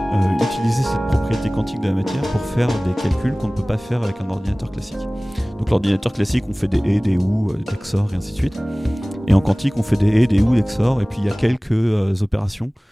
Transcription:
0.00 0.83 G#3 medium
0.00 0.84 C#4 medium
0.00 3.13 E4 medium
0.00 0.86 F#4 medium
0.00 0.86 A#4 medium
0.00 2.21 G#5 loud
0.22 closed hi-hat soft
0.39 snare loud
0.39 closed hi-hat medium
0.69 closed hi-hat soft
0.82 1.32 A#1 medium
0.82 2.59 E3 medium
0.82 2.58 G#3 medium
0.82 2.59 C#4 medium
0.82 2.59 F#4 medium
0.82 2.59 A#4 loud
0.82 closed hi-hat medium
1.12 kick loud
1.12 closed hi-hat soft
1.30 1.67 F#1 medium
1.30 snare medium
1.75 1.87 F#2 medium
2.04 2.17 F#2 medium
2.04 snare medium
2.21 2.58 F#1 medium
2.21 2.68 D#4 loud
2.21 snare medium
2.67 2.90 F#1 medium
2.67 3.14 C#4 loud
2.67 snare loud
2.97 snare medium
3.10 3.72 G#1 medium
3.10 4.85 G#3 medium
3.10 4.85 C4 medium
3.10 3.59 C4 medium
3.10 4.86 D#4 soft
3.10 4.86 G4 medium
3.10 4.86 C5 medium
3.10 kick loud
3.10 closed hi-hat medium
3.40 closed hi-hat soft
3.57 4.49 A#3 medium
3.57 closed hi-hat soft
3.85 closed hi-hat soft
4.03 cross-stick medium
4.03 closed hi-hat medium
4.32 4.39 G1 soft
4.32 closed hi-hat soft
4.45 4.85 G1 medium
4.45 4.95 G#3 medium
4.45 kick medium
4.45 closed hi-hat soft
4.78 closed hi-hat soft
4.91 5.30 F1 medium
4.91 6.67 G#3 medium
4.91 6.67 C4 soft
4.91 5.39 C4 medium
4.91 6.68 D#4 medium
4.91 6.68 F4 soft
4.91 6.68 C5 medium
4.91 closed hi-hat medium
5.22 closed hi-hat soft
5.38 5.62 G#1 medium
5.38 5.81 A#3 medium
5.38 kick medium
5.38 closed hi-hat medium
5.67 5.81 F2 medium
5.67 kick medium
5.67 closed hi-hat soft
5.79 5.85 B3 soft
5.83 6.26 C4 medium
5.83 cross-stick medium
5.83 closed hi-hat medium
6.14 cross-stick soft
6.14 closed hi-hat soft
6.29 6.67 G#1 medium
6.29 kick medium
6.29 closed hi-hat medium
6.58 7.45 C#4 medium
6.58 closed hi-hat soft
6.73 7.36 A#1 medium
6.73 8.48 G#3 medium
6.73 8.48 A#3 medium
6.73 8.49 C#4 medium
6.73 8.49 F4 medium
6.73 8.50 A#4 medium
6.73 kick loud
6.73 closed hi-hat medium
7.03 closed hi-hat soft
7.20 closed hi-hat soft
7.49 closed hi-hat soft
7.66 cross-stick loud
7.66 closed hi-hat medium
7.96 8.02 G#1 soft
7.96 closed hi-hat soft
8.09 8.49 G#1 medium
8.09 closed hi-hat soft
8.39 kick medium
8.39 cross-stick soft
8.39 closed hi-hat soft
8.54 8.94 D#2 medium
8.54 10.30 G3 medium
8.54 10.31 A#3 medium
8.54 10.31 C#4 medium
8.54 10.31 D#4 medium
8.54 10.32 A#4 medium
8.54 closed hi-hat medium
8.85 kick medium
8.85 closed hi-hat soft
9.02 9.26 G2 medium
9.02 closed hi-hat medium
9.31 9.44 D#3 medium
9.31 kick medium
9.31 closed hi-hat soft
9.43 9.51 D4 medium
9.43 closed hi-hat medium
9.49 10.34 D#4 medium
9.49 cross-stick medium
9.77 closed hi-hat soft
9.94 10.31 G1 medium
9.94 closed hi-hat medium
10.21 closed hi-hat soft
10.35 10.99 G#1 medium
10.35 11.56 G#3 medium
10.35 11.56 C4 medium
10.35 10.41 C#4 medium
10.35 11.56 D#4 medium
10.35 kick medium
10.35 closed hi-hat medium
10.39 10.87 C4 medium
10.39 10.47 B4 medium
10.39 11.56 G5 medium
10.47 11.56 C5 medium
10.66 closed hi-hat soft
10.83 11.34 A#3 medium
10.83 closed hi-hat soft
11.12 closed hi-hat soft
11.29 11.56 G1 medium
11.29 11.56 G#3 medium
11.29 cross-stick loud
11.29 closed hi-hat medium

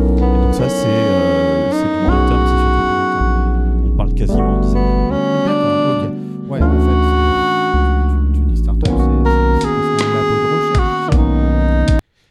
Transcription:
0.00 0.52 B1 loud
0.00 2.00 F#3 medium
0.00 2.01 B3 medium
0.00 2.03 C#4 medium
0.00 2.04 D#4 soft
0.00 4.35 E4 soft
0.00 4.34 A4 soft
0.00 2.05 A#4 medium
0.21 0.61 B3 medium
0.57 0.64 B1 soft
0.57 1.74 C#4 medium
1.73 2.11 D#4 medium
2.02 4.27 F#3 soft
2.02 4.28 B3 soft
2.07 2.78 B1 loud
2.07 4.29 C#4 soft
2.07 4.30 D#4 soft
2.07 3.97 F#4 medium
2.12 4.32 G#4 medium
2.83 2.90 A#1 soft
3.20 3.97 A#1 medium
3.96 4.29 E1 medium
4.29 6.53 G3 medium
4.29 6.55 A3 medium
4.33 5.05 G1 medium
4.33 6.57 D3 medium
4.33 6.56 B3 medium
4.39 6.58 F#4 medium
4.75 5.13 B3 medium
5.09 5.17 D2 soft
5.09 5.50 C#4 medium
5.48 6.23 D4 medium
6.56 8.80 E3 soft
6.56 8.81 A3 soft
6.60 7.31 D2 loud
6.60 8.82 C#4 soft
6.60 8.84 D4 soft
6.60 8.45 F#4 loud
6.66 6.69 F4 soft
6.72 8.88 F#4 medium
7.35 7.43 C#2 soft
7.74 8.50 C#2 medium
8.49 8.83 A1 medium
8.82 9.57 B1 loud
8.82 11.06 D#3 medium
8.82 11.08 A#3 medium
8.82 kick medium
8.82 closed hi-hat medium
8.87 11.09 B3 medium
8.87 11.10 C#4 medium
8.93 8.96 F4 soft
8.99 11.15 F#4 medium
9.26 9.66 A#4 medium
9.61 9.70 B1 soft
9.61 10.80 G#4 medium
9.61 closed hi-hat medium
9.99 cross-stick medium
9.99 closed hi-hat medium
10.75 11.11 F#4 medium
10.75 kick medium
10.75 closed hi-hat medium
11.08 11.99 D#3 soft
11.08 11.99 A#3 soft
11.08 11.18 D4 soft
11.12 11.84 B1 medium
11.12 11.99 B3 soft
11.12 11.99 C#4 soft
11.12 kick medium
11.12 closed hi-hat medium
11.16 11.99 D#4 medium
11.88 11.96 A#1 soft
11.88 kick medium
11.88 closed hi-hat medium

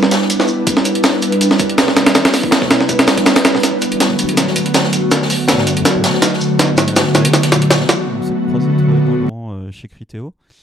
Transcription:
0.00 0.46 G3 medium
0.00 0.46 B3 medium
0.00 0.46 D4 medium
0.00 0.46 E4 medium
0.00 0.46 B4 loud
0.00 snare medium
0.11 snare loud
0.11 closed hi-hat medium
0.11 shaker medium
0.22 snare soft
0.30 closed hi-hat medium
0.30 shaker medium
0.40 snare medium
0.40 snare soft
0.48 shaker medium
0.67 1.95 G3 loud
0.67 1.95 B3 medium
0.67 1.95 D4 medium
0.67 1.95 E4 medium
0.67 1.95 B4 loud
0.67 kick loud
0.67 closed hi-hat medium
0.67 shaker medium
0.77 snare soft
0.85 closed hi-hat medium
0.85 shaker medium
0.95 closed hi-hat soft
1.04 snare loud
1.04 closed hi-hat medium
1.04 shaker medium
1.22 closed hi-hat medium
1.22 shaker medium
1.32 closed hi-hat soft
1.41 closed hi-hat medium
1.41 shaker medium
1.50 snare soft
1.50 snare medium
1.59 kick medium
1.59 closed hi-hat medium
1.59 shaker medium
1.69 closed hi-hat soft
1.78 snare loud
1.78 closed hi-hat medium
1.78 shaker medium
1.88 snare soft
1.96 snare loud
1.96 closed hi-hat medium
1.96 shaker medium
2.06 snare loud
2.06 closed hi-hat medium
2.15 3.43 G3 loud
2.15 3.43 B3 medium
2.15 3.43 D4 medium
2.15 3.43 E4 medium
2.15 3.43 B4 loud
2.15 snare loud
2.15 closed hi-hat medium
2.15 shaker medium
2.25 snare loud
2.25 snare medium
2.25 closed hi-hat medium
2.33 snare soft
2.33 open hi-hat medium
2.33 shaker medium
2.43 kick medium
2.51 snare loud
2.51 closed hi-hat medium
2.51 shaker medium
2.62 kick medium
2.62 snare medium
2.71 snare loud
2.71 closed hi-hat medium
2.71 shaker medium
2.81 snare soft
2.89 kick medium
2.89 closed hi-hat medium
2.89 shaker medium
2.99 snare loud
2.99 closed hi-hat medium
3.07 snare loud
3.07 closed hi-hat medium
3.07 shaker medium
3.17 kick medium
3.17 snare soft
3.17 closed hi-hat medium
3.26 snare loud
3.26 closed hi-hat medium
3.26 shaker medium
3.36 snare loud
3.36 closed hi-hat soft
3.36 closed hi-hat medium
3.45 snare loud
3.45 closed hi-hat medium
3.45 shaker medium
3.55 snare soft
3.63 4.91 D3 loud
3.63 4.91 F#3 medium
3.63 4.91 A3 medium
3.63 4.91 B3 medium
3.63 4.91 F#4 loud
3.63 snare soft
3.63 closed hi-hat medium
3.63 shaker medium
3.81 closed hi-hat medium
3.81 shaker medium
3.92 closed hi-hat soft
4.00 snare soft
4.00 snare loud
4.00 closed hi-hat medium
4.00 shaker medium
4.19 closed hi-hat medium
4.19 shaker medium
4.29 closed hi-hat soft
4.37 snare medium
4.37 closed hi-hat medium
4.37 shaker medium
4.47 snare soft
4.56 closed hi-hat medium
4.56 shaker medium
4.66 closed hi-hat soft
4.74 snare medium
4.74 snare loud
4.74 closed hi-hat medium
4.74 shaker medium
4.84 snare soft
4.93 closed hi-hat medium
4.93 shaker medium
5.11 6.39 D3 loud
5.11 6.39 F#3 medium
5.11 6.39 A3 medium
5.11 6.39 B3 medium
5.11 6.39 F#4 loud
5.11 snare medium
5.11 closed hi-hat medium
5.11 shaker medium
5.22 snare medium
5.30 open hi-hat medium
5.30 shaker medium
5.48 snare loud
5.48 snare medium
5.48 closed hi-hat medium
5.48 shaker medium
5.58 snare medium
5.67 closed hi-hat medium
5.67 shaker medium
5.77 closed hi-hat soft
5.85 snare medium
5.85 closed hi-hat medium
5.85 shaker medium
6.04 snare loud
6.04 closed hi-hat medium
6.04 shaker medium
6.14 snare soft
6.22 snare medium
6.22 closed hi-hat medium
6.22 shaker medium
6.33 snare soft
6.41 shaker medium
6.59 7.87 D3 loud
6.59 7.87 F#3 medium
6.59 7.87 A3 medium
6.59 7.87 B3 medium
6.59 7.87 F#4 loud
6.59 snare medium
6.59 closed hi-hat medium
6.59 shaker medium
6.77 snare medium
6.77 closed hi-hat medium
6.77 shaker medium
6.88 closed hi-hat soft
6.96 snare medium
6.96 snare loud
6.96 closed hi-hat medium
6.96 shaker medium
7.14 snare medium
7.14 closed hi-hat medium
7.14 shaker medium
7.25 closed hi-hat medium
7.33 snare medium
7.33 closed hi-hat medium
7.33 shaker medium
7.43 snare soft
7.43 closed hi-hat medium
7.52 snare medium
7.52 closed hi-hat medium
7.52 shaker medium
7.62 closed hi-hat soft
7.70 snare loud
7.70 snare medium
7.70 closed hi-hat medium
7.70 shaker medium
7.81 snare soft
7.89 snare medium
7.89 closed hi-hat medium
7.89 shaker medium
8.08 9.29 D3 loud
8.08 9.29 F#3 medium
8.08 9.29 A3 medium
8.08 9.29 B3 medium
8.08 9.29 F#4 loud

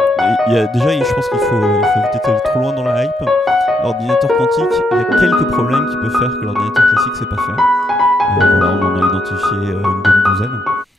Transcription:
0.00 0.16 C#5 medium
0.19 0.37 F#5 loud
0.39 0.57 D#5 medium
0.80 0.99 C#5 medium
1.01 1.30 B4 loud
1.32 1.41 G#4 medium
1.42 1.60 B4 medium
1.62 1.81 G#4 medium
1.83 2.01 F#5 loud
2.04 2.22 D#5 medium
2.24 2.42 C#5 medium
2.45 2.83 D#5 medium
2.86 3.24 D#5 medium
3.27 3.45 C#5 medium
3.47 3.66 F#5 loud
3.68 3.86 D#5 medium
4.09 4.27 C#5 medium
4.29 4.58 A#4 medium
4.60 4.69 F#4 medium
4.71 4.89 A#4 medium
4.91 5.10 F#4 medium
5.08 8.35 G#3 medium
5.08 8.36 B3 medium
5.08 8.36 D#4 medium
5.08 5.30 F#6 loud
5.14 8.37 F#4 medium
5.14 8.38 G#4 medium
5.32 5.51 D#6 medium
5.53 5.71 C#6 medium
5.73 6.12 D#6 medium
6.14 6.53 D#6 medium
6.55 6.74 C#6 medium
6.76 6.94 F#6 loud
6.97 7.15 D#6 medium
7.38 7.56 C#6 medium
7.58 7.87 B5 loud
7.89 7.98 G#5 medium
7.99 8.18 B5 medium
8.20 8.38 G#5 loud
8.37 10.85 G#3 medium
8.37 10.85 A#3 medium
8.37 10.85 C#4 medium
8.37 8.59 F#6 loud
8.42 10.85 F#4 medium
8.42 10.85 G#4 medium
8.61 8.79 D#6 medium
8.82 9.00 C#6 medium
9.02 9.41 D#6 medium
9.43 9.82 D#6 medium
9.84 10.03 C#6 medium
10.05 10.23 F#6 loud
10.25 10.44 D#6 medium
10.66 10.85 C#6 medium

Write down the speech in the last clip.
déjà, je pense qu'il faut, éviter d'aller trop loin dans la hype. L'ordinateur quantique, il y a quelques problèmes qui peuvent faire que l'ordinateur classique ne sait pas faire. voilà, on en a identifié une demi-douzaine.